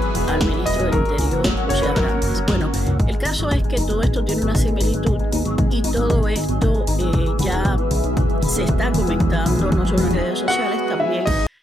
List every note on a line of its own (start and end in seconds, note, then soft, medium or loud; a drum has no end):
0.00 0.12 E3 medium
0.00 0.91 F#3 medium
0.00 0.91 G#3 medium
0.00 0.91 B3 medium
0.00 0.91 G#4 medium
0.00 0.68 B4 medium
0.00 0.91 E5 medium
0.00 closed hi-hat soft
0.15 0.26 E1 medium
0.15 0.21 B3 medium
0.15 open hi-hat loud
0.28 0.39 E1 medium
0.28 0.37 D#3 medium
0.28 closed hi-hat medium
0.41 0.52 E1 loud
0.41 0.50 E3 medium
0.41 kick loud
0.41 snare loud
0.41 closed hi-hat medium
0.54 0.63 E3 medium
0.54 closed hi-hat soft
0.66 0.78 E1 medium
0.66 0.72 B3 medium
0.66 0.90 D#5 loud
0.66 open hi-hat loud
0.80 0.91 E1 medium
0.80 0.89 D#3 medium
0.80 closed hi-hat medium
0.92 1.04 F#1 loud
0.92 1.02 F#3 medium
0.92 2.97 A#3 medium
0.92 2.97 C#4 medium
0.92 2.97 F#4 medium
0.92 1.40 A#4 medium
0.92 kick loud
0.92 closed hi-hat medium
1.05 1.15 F#3 medium
1.05 closed hi-hat soft
1.18 1.30 C#2 medium
1.18 1.24 C#4 medium
1.18 open hi-hat loud
1.31 1.43 F#1 medium
1.31 1.41 E3 medium
1.31 closed hi-hat medium
1.44 1.56 F#1 loud
1.44 1.54 F#3 medium
1.44 kick loud
1.44 snare loud
1.44 closed hi-hat medium
1.57 1.67 F#3 medium
1.57 closed hi-hat soft
1.69 1.82 F#1 medium
1.69 1.76 C#4 medium
1.69 1.83 C#5 loud
1.69 open hi-hat loud
1.82 1.94 F#1 medium
1.82 1.93 E3 medium
1.82 1.95 B4 medium
1.82 closed hi-hat medium
1.95 2.07 F#1 loud
1.95 2.06 F#3 medium
1.95 2.69 A#4 medium
1.95 kick loud
1.95 snare medium
1.95 closed hi-hat medium
2.09 2.19 F#3 medium
2.09 closed hi-hat soft
2.22 2.33 F#1 medium
2.22 2.34 E3 medium
2.22 open hi-hat loud
2.35 2.46 F#1 medium
2.35 2.41 F#3 medium
2.35 closed hi-hat medium
2.48 2.59 F#1 loud
2.48 2.54 F#3 medium
2.48 kick loud
2.48 snare loud
2.48 closed hi-hat medium
2.48 high tom medium
2.61 2.67 F#3 medium
2.61 closed hi-hat soft
2.61 high tom medium
2.74 2.85 F#1 medium
2.74 2.83 A#3 medium
2.74 open hi-hat loud
2.87 2.98 C#2 medium
2.87 2.96 E3 medium
2.87 closed hi-hat medium
2.87 mid tom medium
3.00 3.11 G#1 loud
3.00 3.09 G#3 medium
3.00 7.09 B3 medium
3.00 7.09 D#4 medium
3.00 11.23 G#4 medium
3.00 kick loud
3.00 closed hi-hat medium
3.00 mid tom soft
3.12 3.22 G#3 medium
3.12 closed hi-hat soft
3.25 3.37 G#1 medium
3.25 3.31 D#4 medium
3.25 open hi-hat loud
3.38 3.50 G#1 medium
3.38 3.48 F#3 medium
3.38 closed hi-hat medium
3.51 3.63 F#1 loud
3.51 3.61 G#3 medium
3.51 kick loud
3.51 closed hi-hat medium
3.51 mid tom soft
3.64 3.74 G#3 medium
3.64 closed hi-hat soft
3.77 3.88 F#1 medium
3.77 3.83 D#4 medium
3.77 open hi-hat loud
3.90 4.01 F#1 medium
3.90 4.00 F#3 medium
3.90 closed hi-hat medium
4.03 4.14 G#1 loud
4.03 4.12 G#3 medium
4.03 kick loud
4.03 closed hi-hat medium
4.03 mid tom medium
4.16 4.25 G#3 medium
4.16 closed hi-hat soft
4.29 4.40 G#1 medium
4.29 4.35 D#4 medium
4.29 open hi-hat loud
4.42 4.53 G#1 medium
4.42 4.51 F#3 medium
4.42 closed hi-hat medium
4.55 4.66 G#1 loud
4.55 4.64 G#3 medium
4.55 kick loud
4.55 closed hi-hat medium
4.55 mid tom medium
4.67 4.77 G#3 medium
4.67 closed hi-hat soft
4.80 4.92 G#1 medium
4.80 4.86 D#4 medium
4.80 open hi-hat loud
4.93 5.05 G#1 medium
4.93 5.03 F#3 medium
4.93 closed hi-hat medium
5.06 5.18 G#1 loud
5.06 5.16 G#3 medium
5.06 kick loud
5.06 closed hi-hat soft
5.06 mid tom medium
5.19 5.29 G#3 medium
5.19 closed hi-hat soft
5.32 5.44 D#2 medium
5.32 5.38 D#4 medium
5.32 open hi-hat loud
5.45 5.57 G#1 medium
5.45 5.55 F#3 medium
5.45 closed hi-hat medium
5.58 5.70 G#1 loud
5.58 5.68 G#3 medium
5.58 kick loud
5.58 closed hi-hat medium
5.58 mid tom medium
5.71 5.81 G#3 medium
5.71 closed hi-hat soft
5.84 5.95 G#1 medium
5.84 5.90 D#4 medium
5.84 open hi-hat loud
5.97 6.08 G#1 medium
5.97 6.06 F#3 medium
5.97 closed hi-hat soft
6.10 6.21 G#1 loud
6.10 6.19 G#3 medium
6.10 kick loud
6.10 closed hi-hat medium
6.10 mid tom medium
6.23 6.32 G#3 medium
6.23 closed hi-hat soft
6.36 6.47 G#1 medium
6.36 6.41 D#4 medium
6.36 open hi-hat loud
6.49 6.60 G#1 medium
6.49 6.58 F#3 medium
6.49 closed hi-hat medium
6.62 6.73 G#1 loud
6.62 6.71 G#3 medium
6.62 kick loud
6.62 closed hi-hat medium
6.62 mid tom medium
6.75 6.84 G#3 medium
6.75 closed hi-hat soft
6.87 6.99 G#1 medium
6.87 6.93 D#4 medium
6.87 open hi-hat loud
7.00 7.12 G#1 medium
7.00 7.10 F#3 medium
7.00 closed hi-hat medium
7.13 7.25 E1 loud
7.13 7.23 E3 medium
7.13 11.23 F#3 medium
7.13 11.23 G#3 medium
7.13 11.23 B3 medium
7.13 11.23 E5 medium
7.13 kick loud
7.13 closed hi-hat soft
7.13 mid tom medium
7.26 7.36 E3 medium
7.26 closed hi-hat soft
7.39 7.50 E1 medium
7.39 7.45 B3 medium
7.39 open hi-hat loud
7.39 mid tom medium
7.52 7.64 E1 medium
7.52 7.62 D#3 medium
7.52 closed hi-hat medium
7.65 7.76 B1 loud
7.65 7.75 E3 medium
7.65 kick loud
7.65 closed hi-hat soft
7.65 mid tom medium
7.78 7.88 E3 medium
7.78 closed hi-hat soft
7.91 8.02 B1 medium
7.91 7.97 B3 medium
7.91 open hi-hat loud
7.91 mid tom medium
8.04 8.15 B1 medium
8.04 8.13 D#3 medium
8.04 closed hi-hat medium
8.17 8.28 E1 loud
8.17 8.26 E3 medium
8.17 kick loud
8.17 closed hi-hat medium
8.17 mid tom medium
8.30 8.39 E3 medium
8.30 closed hi-hat soft
8.43 8.54 E1 medium
8.43 8.48 B3 medium
8.43 open hi-hat loud
8.43 mid tom medium
8.55 8.67 E1 medium
8.55 8.65 D#3 medium
8.55 closed hi-hat medium
8.68 8.80 E1 loud
8.68 8.78 E3 medium
8.68 kick loud
8.68 closed hi-hat medium
8.68 mid tom medium
8.81 8.91 E3 medium
8.81 closed hi-hat soft
8.94 9.06 E1 loud
8.94 9.00 B3 medium
8.94 open hi-hat loud
8.94 mid tom medium
9.07 9.19 E1 medium
9.07 9.17 D#3 medium
9.07 closed hi-hat medium
9.20 9.32 E1 loud
9.20 9.30 E3 medium
9.20 kick loud
9.20 closed hi-hat soft
9.20 mid tom medium
9.33 9.43 E3 medium
9.33 closed hi-hat soft
9.33 mid tom medium
9.46 9.57 B1 medium
9.46 9.52 B3 medium
9.46 open hi-hat loud
9.46 mid tom medium
9.59 9.70 E1 medium
9.59 9.68 D#3 medium
9.59 closed hi-hat soft
9.59 mid tom medium
9.72 9.83 E1 loud
9.72 9.81 E3 medium
9.72 kick loud
9.72 closed hi-hat medium
9.72 mid tom medium
9.85 9.94 E3 medium
9.85 closed hi-hat soft
9.85 mid tom medium
9.98 10.09 E1 medium
9.98 10.03 B3 medium
9.98 open hi-hat loud
9.98 mid tom loud
10.11 10.22 E1 medium
10.11 10.20 D#3 medium
10.11 closed hi-hat soft
10.11 mid tom medium
10.48 10.98 F#4 medium
10.48 10.97 F#5 loud
11.00 11.26 E4 medium
11.00 11.27 E5 loud
11.26 11.38 G#1 loud
11.26 11.37 G#3 medium
11.26 11.47 G#3 medium
11.26 11.47 B3 medium
11.26 11.47 D#4 medium
11.26 11.47 D#5 loud
11.26 kick loud
11.26 closed hi-hat medium
11.26 crash loud
11.40 11.47 G#3 medium
11.40 closed hi-hat soft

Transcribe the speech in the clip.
al ministro del Interior, José Abrantes. Bueno, el caso es que todo esto tiene una similitud y todo esto eh, ya se está comentando no solo en redes sociales, también